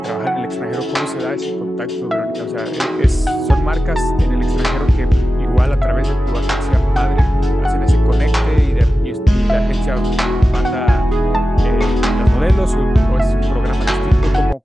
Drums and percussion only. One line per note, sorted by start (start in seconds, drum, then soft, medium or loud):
0.04 closed hi-hat medium
0.50 closed hi-hat medium
0.73 closed hi-hat medium
0.81 closed hi-hat medium
0.88 closed hi-hat medium
0.96 clap loud
0.96 closed hi-hat medium
1.19 closed hi-hat medium
1.42 closed hi-hat medium
1.88 closed hi-hat medium
2.34 closed hi-hat medium
2.58 closed hi-hat soft
2.65 closed hi-hat medium
2.73 closed hi-hat medium
2.81 clap loud
3.04 kick loud
3.04 closed hi-hat medium
3.27 closed hi-hat medium
3.50 kick loud
3.73 closed hi-hat medium
4.19 closed hi-hat medium
4.42 closed hi-hat soft
4.50 closed hi-hat medium
4.58 closed hi-hat medium
4.66 clap loud
4.66 closed hi-hat medium
4.89 kick medium
4.89 closed hi-hat medium
5.11 kick medium
5.11 closed hi-hat medium
5.58 kick loud
5.58 closed hi-hat medium
6.04 closed hi-hat medium
6.27 closed hi-hat soft
6.35 closed hi-hat medium
6.42 closed hi-hat medium
6.50 clap loud
6.73 kick medium
6.73 closed hi-hat medium
6.96 closed hi-hat medium
7.19 kick loud
7.42 closed hi-hat medium
7.88 closed hi-hat medium
8.12 closed hi-hat medium
8.19 closed hi-hat medium
8.27 closed hi-hat medium
8.35 clap loud
8.58 kick loud
8.58 closed hi-hat medium
8.81 kick medium
8.81 closed hi-hat medium
9.27 kick loud
9.27 crash loud
9.73 closed hi-hat medium
9.96 closed hi-hat soft
10.04 closed hi-hat medium
10.12 closed hi-hat medium
10.19 clap loud
10.19 closed hi-hat medium
10.42 kick loud
10.42 closed hi-hat medium
10.54 cross-stick medium
10.65 closed hi-hat medium
10.88 kick loud
11.11 closed hi-hat medium
11.57 closed hi-hat medium
11.80 cross-stick medium
11.80 closed hi-hat soft
11.80 open hi-hat medium
11.88 closed hi-hat medium
11.96 closed hi-hat medium
12.04 clap loud
12.27 kick loud
12.27 closed hi-hat medium
12.49 kick medium
12.49 closed hi-hat medium
12.96 kick loud
12.96 closed hi-hat medium
13.42 closed hi-hat medium
13.65 closed hi-hat soft
13.73 closed hi-hat medium
13.81 closed hi-hat medium
13.88 clap loud
14.11 kick loud
14.11 closed hi-hat medium
14.23 cross-stick medium
14.34 closed hi-hat medium